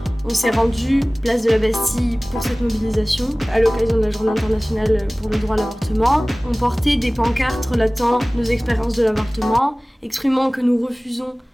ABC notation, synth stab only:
X:1
M:4/4
L:1/16
Q:"Swing 16ths" 1/4=125
K:Em
V:1 name="Synth stab"
z3 [B,EG] z8 z2 [B,EG] z | z3 [B,EG] z8 z2 [B,EG] z | z3 [B,EG] z8 z2 [B,EG] z | z3 [B,DF] z8 z2 [B,DF] z |
z3 [B,DF] z8 z2 [B,DF] z |]